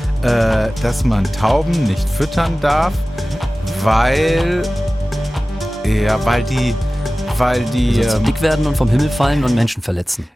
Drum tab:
RD |--x---x---x---x-|--x---x---x---x-|--x---x---x---x-|--x---x---x---x-|
HH |xxoxxxoxxxoxxxox|xxoxxxoxxxoxxxox|xxoxxxoxxxoxxxox|xxoxxxoxxxoxxxox|
SH |x-xxx-xxx-xxx-xx|x-xxx-xxx-xxx-xx|x-xxx-xxx-xxx-xx|x-xxx-xxx-xxx-xx|
CP |----x-------x---|----x-x-----x---|----x-------x---|----x-x-----x---|
SD |----------r-----|------r---r-----|----------r-----|------r---r-----|
BD |o---o---o---o---|o---o---o---o---|o---o---o---o---|o---o---o---o---|

RD |--x---x---x---x-|
HH |xxoxxxoxxxoxxxox|
SH |x-xxx-xxx-xxx-xx|
CP |----x-------x---|
SD |----------r-----|
BD |o---o---o---o---|